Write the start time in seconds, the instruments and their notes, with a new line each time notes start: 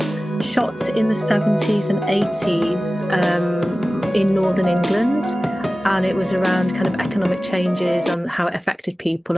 Already playing: 808-style bass G#1, ambient pad D#3 G#3 F#4 B4, synth texture G#3 F#4 B4, felt piano C#5
0.01 snare
0.40 808-style bass D#2, kick
0.61 808-style bass G#1, kick
0.80 808-style bass G#1, synth texture G#4, felt piano C#5, kick
1.21 felt piano D#5
1.41 felt piano E5
1.62 snare
2.02 felt piano F#5
2.21 808-style bass G#1, felt piano E5, kick
2.42 808-style bass G#1, felt piano D#5, kick
2.62 808-style bass G#1, kick
3.02 felt piano C#5
3.22 felt piano D#5, snare
3.63 808-style bass B1, kick
3.83 808-style bass G#1, kick
4.02 808-style bass C#2, ambient pad C#3 G#3 B3 F4, synth texture B3 F4 C#5, felt piano C#5, kick, closed hi-hat
4.23 closed hi-hat
4.43 felt piano D#5, closed hi-hat
4.64 felt piano F5, closed hi-hat
4.70 closed hi-hat
4.77 closed hi-hat
4.83 snare, closed hi-hat
5.23 felt piano F#5, closed hi-hat
5.44 808-style bass C#2, felt piano F5, kick, closed hi-hat
5.64 808-style bass C#2, felt piano D#5, kick, closed hi-hat
5.84 closed hi-hat
6.04 closed hi-hat
6.24 felt piano C#5, closed hi-hat
6.31 closed hi-hat
6.38 closed hi-hat
6.44 snare, closed hi-hat
6.85 808-style bass G#2, kick, closed hi-hat
7.05 808-style bass C#2, kick, closed hi-hat
7.25 808-style bass F#1, ambient pad F#3 C#4 E4 A#4, synth texture F#3 E4 A#4, felt piano C#5, kick, closed hi-hat
7.45 closed hi-hat
7.66 felt piano D#5, closed hi-hat
7.86 felt piano E5, closed hi-hat
7.92 closed hi-hat
7.99 closed hi-hat
8.06 snare, closed hi-hat